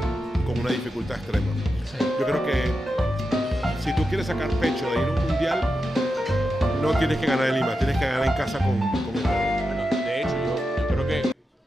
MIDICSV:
0, 0, Header, 1, 5, 480
1, 0, Start_track
1, 0, Tempo, 659341
1, 972, Time_signature, 4, 2, 24, 8
1, 8242, End_track
2, 0, Start_track
2, 0, Title_t, "Flute"
2, 0, Program_c, 0, 73
2, 6743, Note_on_c, 0, 77, 108
2, 6989, Note_on_c, 0, 76, 106
2, 6999, Note_off_c, 0, 77, 0
2, 7704, Note_on_c, 0, 74, 90
2, 7714, Note_off_c, 0, 76, 0
2, 7946, Note_on_c, 0, 72, 96
2, 7957, Note_off_c, 0, 74, 0
2, 8242, Note_off_c, 0, 72, 0
2, 8242, End_track
3, 0, Start_track
3, 0, Title_t, "Upright piano"
3, 0, Program_c, 1, 0
3, 0, Note_on_c, 1, 69, 71
3, 11, Note_on_c, 1, 57, 46
3, 15, Note_on_c, 1, 58, 43
3, 18, Note_on_c, 1, 65, 51
3, 227, Note_off_c, 1, 57, 0
3, 229, Note_off_c, 1, 58, 0
3, 231, Note_off_c, 1, 65, 0
3, 376, Note_off_c, 1, 69, 0
3, 1453, Note_on_c, 1, 72, 86
3, 1596, Note_off_c, 1, 72, 0
3, 1607, Note_on_c, 1, 75, 86
3, 1688, Note_on_c, 1, 58, 52
3, 1691, Note_on_c, 1, 74, 87
3, 1692, Note_on_c, 1, 60, 51
3, 1695, Note_off_c, 1, 75, 0
3, 1698, Note_on_c, 1, 66, 65
3, 2036, Note_off_c, 1, 58, 0
3, 2038, Note_off_c, 1, 60, 0
3, 2041, Note_off_c, 1, 66, 0
3, 2085, Note_on_c, 1, 72, 84
3, 2098, Note_off_c, 1, 74, 0
3, 2171, Note_on_c, 1, 74, 81
3, 2174, Note_off_c, 1, 72, 0
3, 2410, Note_on_c, 1, 75, 89
3, 2419, Note_off_c, 1, 74, 0
3, 2646, Note_on_c, 1, 77, 89
3, 2658, Note_off_c, 1, 75, 0
3, 2682, Note_off_c, 1, 77, 0
3, 2805, Note_on_c, 1, 79, 99
3, 3127, Note_on_c, 1, 57, 56
3, 3130, Note_on_c, 1, 58, 52
3, 3135, Note_on_c, 1, 65, 59
3, 3257, Note_off_c, 1, 79, 0
3, 3370, Note_on_c, 1, 67, 86
3, 3475, Note_off_c, 1, 57, 0
3, 3476, Note_off_c, 1, 58, 0
3, 3479, Note_off_c, 1, 65, 0
3, 3524, Note_on_c, 1, 70, 85
3, 3530, Note_off_c, 1, 67, 0
3, 3610, Note_on_c, 1, 74, 95
3, 3613, Note_off_c, 1, 70, 0
3, 3854, Note_on_c, 1, 76, 93
3, 3858, Note_off_c, 1, 74, 0
3, 4010, Note_on_c, 1, 77, 96
3, 4012, Note_off_c, 1, 76, 0
3, 4088, Note_off_c, 1, 77, 0
3, 4096, Note_on_c, 1, 74, 86
3, 4317, Note_off_c, 1, 74, 0
3, 4333, Note_on_c, 1, 72, 91
3, 4492, Note_off_c, 1, 72, 0
3, 4492, Note_on_c, 1, 70, 85
3, 4577, Note_off_c, 1, 70, 0
3, 4580, Note_on_c, 1, 72, 87
3, 4813, Note_on_c, 1, 57, 54
3, 4815, Note_on_c, 1, 58, 49
3, 4820, Note_on_c, 1, 65, 62
3, 4820, Note_on_c, 1, 74, 96
3, 4823, Note_off_c, 1, 72, 0
3, 4973, Note_on_c, 1, 76, 93
3, 4975, Note_off_c, 1, 74, 0
3, 5058, Note_off_c, 1, 76, 0
3, 5061, Note_on_c, 1, 77, 96
3, 5304, Note_off_c, 1, 77, 0
3, 5305, Note_on_c, 1, 79, 105
3, 5341, Note_off_c, 1, 79, 0
3, 5456, Note_on_c, 1, 76, 105
3, 5493, Note_off_c, 1, 76, 0
3, 5503, Note_off_c, 1, 57, 0
3, 5504, Note_off_c, 1, 58, 0
3, 5507, Note_off_c, 1, 65, 0
3, 5545, Note_on_c, 1, 77, 103
3, 5762, Note_off_c, 1, 77, 0
3, 5782, Note_on_c, 1, 79, 98
3, 5936, Note_off_c, 1, 79, 0
3, 5937, Note_on_c, 1, 76, 101
3, 6019, Note_off_c, 1, 76, 0
3, 6023, Note_on_c, 1, 77, 95
3, 6259, Note_on_c, 1, 79, 99
3, 6264, Note_off_c, 1, 77, 0
3, 6295, Note_off_c, 1, 79, 0
3, 6415, Note_on_c, 1, 81, 89
3, 6468, Note_off_c, 1, 81, 0
3, 6724, Note_on_c, 1, 69, 69
3, 6730, Note_on_c, 1, 62, 60
3, 6733, Note_on_c, 1, 65, 58
3, 6735, Note_off_c, 1, 69, 0
3, 6736, Note_on_c, 1, 67, 62
3, 6739, Note_on_c, 1, 69, 58
3, 6788, Note_on_c, 1, 70, 76
3, 6797, Note_off_c, 1, 69, 0
3, 7207, Note_off_c, 1, 62, 0
3, 7209, Note_off_c, 1, 65, 0
3, 7210, Note_off_c, 1, 67, 0
3, 7236, Note_off_c, 1, 70, 0
3, 7443, Note_on_c, 1, 57, 70
3, 7446, Note_on_c, 1, 62, 66
3, 7450, Note_on_c, 1, 65, 67
3, 7454, Note_on_c, 1, 67, 63
3, 7460, Note_on_c, 1, 69, 72
3, 8105, Note_off_c, 1, 57, 0
3, 8107, Note_off_c, 1, 62, 0
3, 8109, Note_off_c, 1, 65, 0
3, 8111, Note_off_c, 1, 67, 0
3, 8114, Note_off_c, 1, 69, 0
3, 8242, End_track
4, 0, Start_track
4, 0, Title_t, "Upright bass"
4, 0, Program_c, 2, 32
4, 255, Note_on_c, 2, 29, 83
4, 439, Note_off_c, 2, 29, 0
4, 735, Note_on_c, 2, 31, 85
4, 853, Note_off_c, 2, 31, 0
4, 974, Note_on_c, 2, 32, 97
4, 1158, Note_off_c, 2, 32, 0
4, 1208, Note_on_c, 2, 34, 88
4, 1329, Note_off_c, 2, 34, 0
4, 1847, Note_on_c, 2, 34, 83
4, 1913, Note_off_c, 2, 34, 0
4, 2176, Note_on_c, 2, 32, 83
4, 2359, Note_off_c, 2, 32, 0
4, 2654, Note_on_c, 2, 34, 98
4, 2838, Note_off_c, 2, 34, 0
4, 2893, Note_on_c, 2, 31, 108
4, 3262, Note_off_c, 2, 31, 0
4, 3612, Note_on_c, 2, 29, 89
4, 3797, Note_off_c, 2, 29, 0
4, 4094, Note_on_c, 2, 29, 89
4, 4278, Note_off_c, 2, 29, 0
4, 4575, Note_on_c, 2, 31, 98
4, 4693, Note_off_c, 2, 31, 0
4, 4814, Note_on_c, 2, 31, 111
4, 4998, Note_off_c, 2, 31, 0
4, 5047, Note_on_c, 2, 33, 95
4, 5168, Note_off_c, 2, 33, 0
4, 5686, Note_on_c, 2, 33, 91
4, 5752, Note_off_c, 2, 33, 0
4, 6017, Note_on_c, 2, 31, 79
4, 6200, Note_off_c, 2, 31, 0
4, 6256, Note_on_c, 2, 43, 100
4, 6439, Note_off_c, 2, 43, 0
4, 6495, Note_on_c, 2, 38, 91
4, 6679, Note_off_c, 2, 38, 0
4, 6733, Note_on_c, 2, 31, 98
4, 7103, Note_off_c, 2, 31, 0
4, 7453, Note_on_c, 2, 29, 82
4, 7638, Note_off_c, 2, 29, 0
4, 7934, Note_on_c, 2, 29, 89
4, 8119, Note_off_c, 2, 29, 0
4, 8242, End_track
5, 0, Start_track
5, 0, Title_t, "Drums"
5, 13, Note_on_c, 9, 51, 64
5, 14, Note_on_c, 9, 64, 60
5, 14, Note_on_c, 9, 82, 59
5, 21, Note_on_c, 9, 36, 89
5, 86, Note_off_c, 9, 51, 0
5, 87, Note_off_c, 9, 64, 0
5, 87, Note_off_c, 9, 82, 0
5, 93, Note_off_c, 9, 36, 0
5, 170, Note_on_c, 9, 82, 45
5, 243, Note_off_c, 9, 82, 0
5, 255, Note_on_c, 9, 36, 94
5, 255, Note_on_c, 9, 82, 46
5, 327, Note_off_c, 9, 82, 0
5, 328, Note_off_c, 9, 36, 0
5, 405, Note_on_c, 9, 51, 67
5, 410, Note_on_c, 9, 63, 63
5, 410, Note_on_c, 9, 82, 43
5, 478, Note_off_c, 9, 51, 0
5, 483, Note_off_c, 9, 63, 0
5, 483, Note_off_c, 9, 82, 0
5, 495, Note_on_c, 9, 82, 64
5, 500, Note_on_c, 9, 44, 60
5, 500, Note_on_c, 9, 51, 80
5, 507, Note_on_c, 9, 38, 112
5, 568, Note_off_c, 9, 82, 0
5, 573, Note_off_c, 9, 44, 0
5, 573, Note_off_c, 9, 51, 0
5, 580, Note_off_c, 9, 38, 0
5, 650, Note_on_c, 9, 82, 47
5, 723, Note_off_c, 9, 82, 0
5, 736, Note_on_c, 9, 64, 58
5, 736, Note_on_c, 9, 82, 44
5, 809, Note_off_c, 9, 64, 0
5, 809, Note_off_c, 9, 82, 0
5, 890, Note_on_c, 9, 82, 48
5, 896, Note_on_c, 9, 51, 50
5, 962, Note_off_c, 9, 82, 0
5, 969, Note_off_c, 9, 51, 0
5, 974, Note_on_c, 9, 36, 109
5, 974, Note_on_c, 9, 51, 68
5, 974, Note_on_c, 9, 82, 66
5, 1047, Note_off_c, 9, 36, 0
5, 1047, Note_off_c, 9, 51, 0
5, 1047, Note_off_c, 9, 82, 0
5, 1130, Note_on_c, 9, 63, 47
5, 1130, Note_on_c, 9, 82, 46
5, 1140, Note_on_c, 9, 38, 37
5, 1203, Note_off_c, 9, 63, 0
5, 1203, Note_off_c, 9, 82, 0
5, 1207, Note_on_c, 9, 36, 101
5, 1211, Note_on_c, 9, 82, 40
5, 1213, Note_off_c, 9, 38, 0
5, 1280, Note_off_c, 9, 36, 0
5, 1284, Note_off_c, 9, 82, 0
5, 1358, Note_on_c, 9, 51, 64
5, 1366, Note_on_c, 9, 82, 42
5, 1431, Note_off_c, 9, 51, 0
5, 1439, Note_off_c, 9, 82, 0
5, 1451, Note_on_c, 9, 82, 63
5, 1457, Note_on_c, 9, 44, 54
5, 1457, Note_on_c, 9, 51, 72
5, 1459, Note_on_c, 9, 38, 121
5, 1523, Note_off_c, 9, 82, 0
5, 1529, Note_off_c, 9, 44, 0
5, 1529, Note_off_c, 9, 51, 0
5, 1532, Note_off_c, 9, 38, 0
5, 1606, Note_on_c, 9, 82, 43
5, 1679, Note_off_c, 9, 82, 0
5, 1690, Note_on_c, 9, 64, 70
5, 1690, Note_on_c, 9, 82, 53
5, 1763, Note_off_c, 9, 64, 0
5, 1763, Note_off_c, 9, 82, 0
5, 1844, Note_on_c, 9, 36, 94
5, 1844, Note_on_c, 9, 82, 45
5, 1846, Note_on_c, 9, 51, 52
5, 1855, Note_on_c, 9, 38, 37
5, 1917, Note_off_c, 9, 36, 0
5, 1917, Note_off_c, 9, 82, 0
5, 1919, Note_off_c, 9, 51, 0
5, 1928, Note_off_c, 9, 38, 0
5, 1932, Note_on_c, 9, 64, 62
5, 1932, Note_on_c, 9, 82, 62
5, 1935, Note_on_c, 9, 51, 72
5, 1941, Note_on_c, 9, 36, 87
5, 2004, Note_off_c, 9, 64, 0
5, 2004, Note_off_c, 9, 82, 0
5, 2007, Note_off_c, 9, 51, 0
5, 2014, Note_off_c, 9, 36, 0
5, 2087, Note_on_c, 9, 82, 47
5, 2160, Note_off_c, 9, 82, 0
5, 2172, Note_on_c, 9, 82, 50
5, 2175, Note_on_c, 9, 36, 95
5, 2245, Note_off_c, 9, 82, 0
5, 2248, Note_off_c, 9, 36, 0
5, 2324, Note_on_c, 9, 51, 71
5, 2325, Note_on_c, 9, 63, 59
5, 2325, Note_on_c, 9, 82, 45
5, 2397, Note_off_c, 9, 51, 0
5, 2398, Note_off_c, 9, 63, 0
5, 2398, Note_off_c, 9, 82, 0
5, 2412, Note_on_c, 9, 82, 68
5, 2413, Note_on_c, 9, 44, 60
5, 2413, Note_on_c, 9, 51, 80
5, 2420, Note_on_c, 9, 38, 110
5, 2484, Note_off_c, 9, 82, 0
5, 2486, Note_off_c, 9, 44, 0
5, 2486, Note_off_c, 9, 51, 0
5, 2493, Note_off_c, 9, 38, 0
5, 2559, Note_on_c, 9, 36, 88
5, 2567, Note_on_c, 9, 82, 48
5, 2632, Note_off_c, 9, 36, 0
5, 2640, Note_off_c, 9, 82, 0
5, 2654, Note_on_c, 9, 64, 63
5, 2654, Note_on_c, 9, 82, 45
5, 2727, Note_off_c, 9, 64, 0
5, 2727, Note_off_c, 9, 82, 0
5, 2810, Note_on_c, 9, 82, 48
5, 2815, Note_on_c, 9, 51, 57
5, 2883, Note_off_c, 9, 82, 0
5, 2887, Note_off_c, 9, 51, 0
5, 2891, Note_on_c, 9, 36, 112
5, 2891, Note_on_c, 9, 51, 70
5, 2895, Note_on_c, 9, 82, 72
5, 2964, Note_off_c, 9, 36, 0
5, 2964, Note_off_c, 9, 51, 0
5, 2968, Note_off_c, 9, 82, 0
5, 3050, Note_on_c, 9, 63, 49
5, 3050, Note_on_c, 9, 82, 43
5, 3052, Note_on_c, 9, 38, 36
5, 3123, Note_off_c, 9, 63, 0
5, 3123, Note_off_c, 9, 82, 0
5, 3125, Note_off_c, 9, 38, 0
5, 3133, Note_on_c, 9, 82, 41
5, 3205, Note_off_c, 9, 82, 0
5, 3274, Note_on_c, 9, 51, 60
5, 3289, Note_on_c, 9, 36, 99
5, 3289, Note_on_c, 9, 82, 47
5, 3346, Note_off_c, 9, 51, 0
5, 3362, Note_off_c, 9, 36, 0
5, 3362, Note_off_c, 9, 82, 0
5, 3373, Note_on_c, 9, 44, 51
5, 3373, Note_on_c, 9, 51, 79
5, 3373, Note_on_c, 9, 82, 59
5, 3376, Note_on_c, 9, 38, 116
5, 3446, Note_off_c, 9, 44, 0
5, 3446, Note_off_c, 9, 51, 0
5, 3446, Note_off_c, 9, 82, 0
5, 3448, Note_off_c, 9, 38, 0
5, 3529, Note_on_c, 9, 82, 44
5, 3601, Note_off_c, 9, 82, 0
5, 3610, Note_on_c, 9, 64, 71
5, 3610, Note_on_c, 9, 82, 53
5, 3683, Note_off_c, 9, 64, 0
5, 3683, Note_off_c, 9, 82, 0
5, 3762, Note_on_c, 9, 36, 100
5, 3763, Note_on_c, 9, 51, 54
5, 3766, Note_on_c, 9, 82, 48
5, 3772, Note_on_c, 9, 38, 38
5, 3835, Note_off_c, 9, 36, 0
5, 3836, Note_off_c, 9, 51, 0
5, 3838, Note_off_c, 9, 82, 0
5, 3844, Note_off_c, 9, 38, 0
5, 3847, Note_on_c, 9, 51, 68
5, 3849, Note_on_c, 9, 64, 63
5, 3849, Note_on_c, 9, 82, 59
5, 3858, Note_on_c, 9, 36, 83
5, 3920, Note_off_c, 9, 51, 0
5, 3922, Note_off_c, 9, 64, 0
5, 3922, Note_off_c, 9, 82, 0
5, 3930, Note_off_c, 9, 36, 0
5, 4003, Note_on_c, 9, 82, 47
5, 4076, Note_off_c, 9, 82, 0
5, 4088, Note_on_c, 9, 82, 46
5, 4092, Note_on_c, 9, 36, 91
5, 4161, Note_off_c, 9, 82, 0
5, 4165, Note_off_c, 9, 36, 0
5, 4242, Note_on_c, 9, 51, 74
5, 4243, Note_on_c, 9, 63, 59
5, 4243, Note_on_c, 9, 82, 42
5, 4314, Note_off_c, 9, 51, 0
5, 4316, Note_off_c, 9, 63, 0
5, 4316, Note_off_c, 9, 82, 0
5, 4331, Note_on_c, 9, 82, 66
5, 4334, Note_on_c, 9, 44, 57
5, 4334, Note_on_c, 9, 51, 80
5, 4341, Note_on_c, 9, 38, 109
5, 4404, Note_off_c, 9, 82, 0
5, 4407, Note_off_c, 9, 44, 0
5, 4407, Note_off_c, 9, 51, 0
5, 4413, Note_off_c, 9, 38, 0
5, 4485, Note_on_c, 9, 82, 47
5, 4558, Note_off_c, 9, 82, 0
5, 4573, Note_on_c, 9, 64, 57
5, 4573, Note_on_c, 9, 82, 45
5, 4645, Note_off_c, 9, 64, 0
5, 4645, Note_off_c, 9, 82, 0
5, 4730, Note_on_c, 9, 82, 48
5, 4732, Note_on_c, 9, 51, 52
5, 4803, Note_off_c, 9, 82, 0
5, 4805, Note_off_c, 9, 51, 0
5, 4811, Note_on_c, 9, 36, 114
5, 4811, Note_on_c, 9, 51, 67
5, 4815, Note_on_c, 9, 82, 69
5, 4884, Note_off_c, 9, 36, 0
5, 4884, Note_off_c, 9, 51, 0
5, 4888, Note_off_c, 9, 82, 0
5, 4970, Note_on_c, 9, 63, 46
5, 4970, Note_on_c, 9, 82, 50
5, 5043, Note_off_c, 9, 63, 0
5, 5043, Note_off_c, 9, 82, 0
5, 5045, Note_on_c, 9, 36, 101
5, 5055, Note_on_c, 9, 82, 41
5, 5118, Note_off_c, 9, 36, 0
5, 5128, Note_off_c, 9, 82, 0
5, 5196, Note_on_c, 9, 51, 62
5, 5207, Note_on_c, 9, 82, 44
5, 5269, Note_off_c, 9, 51, 0
5, 5280, Note_off_c, 9, 82, 0
5, 5293, Note_on_c, 9, 44, 52
5, 5293, Note_on_c, 9, 51, 71
5, 5295, Note_on_c, 9, 82, 64
5, 5296, Note_on_c, 9, 38, 126
5, 5366, Note_off_c, 9, 44, 0
5, 5366, Note_off_c, 9, 51, 0
5, 5368, Note_off_c, 9, 82, 0
5, 5369, Note_off_c, 9, 38, 0
5, 5451, Note_on_c, 9, 82, 42
5, 5523, Note_off_c, 9, 82, 0
5, 5534, Note_on_c, 9, 64, 72
5, 5534, Note_on_c, 9, 82, 52
5, 5606, Note_off_c, 9, 64, 0
5, 5606, Note_off_c, 9, 82, 0
5, 5685, Note_on_c, 9, 36, 92
5, 5686, Note_on_c, 9, 51, 59
5, 5687, Note_on_c, 9, 82, 47
5, 5757, Note_off_c, 9, 36, 0
5, 5759, Note_off_c, 9, 51, 0
5, 5759, Note_off_c, 9, 82, 0
5, 5774, Note_on_c, 9, 64, 56
5, 5774, Note_on_c, 9, 82, 59
5, 5777, Note_on_c, 9, 51, 69
5, 5782, Note_on_c, 9, 36, 89
5, 5847, Note_off_c, 9, 64, 0
5, 5847, Note_off_c, 9, 82, 0
5, 5850, Note_off_c, 9, 51, 0
5, 5855, Note_off_c, 9, 36, 0
5, 5928, Note_on_c, 9, 82, 44
5, 6001, Note_off_c, 9, 82, 0
5, 6016, Note_on_c, 9, 36, 94
5, 6016, Note_on_c, 9, 82, 49
5, 6088, Note_off_c, 9, 82, 0
5, 6089, Note_off_c, 9, 36, 0
5, 6168, Note_on_c, 9, 51, 73
5, 6170, Note_on_c, 9, 63, 62
5, 6170, Note_on_c, 9, 82, 46
5, 6241, Note_off_c, 9, 51, 0
5, 6243, Note_off_c, 9, 63, 0
5, 6243, Note_off_c, 9, 82, 0
5, 6256, Note_on_c, 9, 82, 61
5, 6328, Note_off_c, 9, 82, 0
5, 6413, Note_on_c, 9, 82, 48
5, 6486, Note_off_c, 9, 82, 0
5, 6498, Note_on_c, 9, 64, 60
5, 6498, Note_on_c, 9, 82, 44
5, 6505, Note_on_c, 9, 38, 91
5, 6571, Note_off_c, 9, 64, 0
5, 6571, Note_off_c, 9, 82, 0
5, 6577, Note_off_c, 9, 38, 0
5, 6654, Note_on_c, 9, 82, 50
5, 6658, Note_on_c, 9, 38, 81
5, 6727, Note_off_c, 9, 82, 0
5, 6730, Note_off_c, 9, 38, 0
5, 6732, Note_on_c, 9, 51, 61
5, 6733, Note_on_c, 9, 36, 103
5, 6744, Note_on_c, 9, 82, 67
5, 6805, Note_off_c, 9, 51, 0
5, 6806, Note_off_c, 9, 36, 0
5, 6817, Note_off_c, 9, 82, 0
5, 6897, Note_on_c, 9, 63, 41
5, 6897, Note_on_c, 9, 82, 45
5, 6970, Note_off_c, 9, 63, 0
5, 6970, Note_off_c, 9, 82, 0
5, 6972, Note_on_c, 9, 51, 60
5, 6980, Note_on_c, 9, 82, 39
5, 7045, Note_off_c, 9, 51, 0
5, 7053, Note_off_c, 9, 82, 0
5, 7130, Note_on_c, 9, 82, 43
5, 7203, Note_off_c, 9, 82, 0
5, 7215, Note_on_c, 9, 82, 57
5, 7216, Note_on_c, 9, 44, 52
5, 7216, Note_on_c, 9, 51, 69
5, 7219, Note_on_c, 9, 38, 119
5, 7288, Note_off_c, 9, 82, 0
5, 7289, Note_off_c, 9, 44, 0
5, 7289, Note_off_c, 9, 51, 0
5, 7291, Note_off_c, 9, 38, 0
5, 7372, Note_on_c, 9, 82, 41
5, 7444, Note_on_c, 9, 51, 55
5, 7445, Note_off_c, 9, 82, 0
5, 7456, Note_on_c, 9, 64, 74
5, 7456, Note_on_c, 9, 82, 51
5, 7516, Note_off_c, 9, 51, 0
5, 7529, Note_off_c, 9, 64, 0
5, 7529, Note_off_c, 9, 82, 0
5, 7605, Note_on_c, 9, 51, 39
5, 7609, Note_on_c, 9, 82, 45
5, 7613, Note_on_c, 9, 38, 39
5, 7678, Note_off_c, 9, 51, 0
5, 7682, Note_off_c, 9, 82, 0
5, 7686, Note_off_c, 9, 38, 0
5, 7692, Note_on_c, 9, 51, 66
5, 7698, Note_on_c, 9, 82, 60
5, 7765, Note_off_c, 9, 51, 0
5, 7770, Note_off_c, 9, 82, 0
5, 7843, Note_on_c, 9, 36, 83
5, 7849, Note_on_c, 9, 82, 45
5, 7916, Note_off_c, 9, 36, 0
5, 7922, Note_off_c, 9, 82, 0
5, 7923, Note_on_c, 9, 51, 54
5, 7934, Note_on_c, 9, 36, 90
5, 7935, Note_on_c, 9, 82, 49
5, 7996, Note_off_c, 9, 51, 0
5, 8007, Note_off_c, 9, 36, 0
5, 8008, Note_off_c, 9, 82, 0
5, 8086, Note_on_c, 9, 51, 50
5, 8087, Note_on_c, 9, 63, 55
5, 8087, Note_on_c, 9, 82, 41
5, 8159, Note_off_c, 9, 51, 0
5, 8160, Note_off_c, 9, 63, 0
5, 8160, Note_off_c, 9, 82, 0
5, 8173, Note_on_c, 9, 82, 59
5, 8179, Note_on_c, 9, 44, 56
5, 8179, Note_on_c, 9, 51, 74
5, 8185, Note_on_c, 9, 38, 111
5, 8242, Note_off_c, 9, 38, 0
5, 8242, Note_off_c, 9, 44, 0
5, 8242, Note_off_c, 9, 51, 0
5, 8242, Note_off_c, 9, 82, 0
5, 8242, End_track
0, 0, End_of_file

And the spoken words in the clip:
con una dificultad extrema. Sí. Yo creo que si tú quieres sacar pecho de ir a un mundial, no tienes que ganar en Lima, tienes que ganar en casa con, con Ecuador. Bueno, de hecho, yo, yo creo que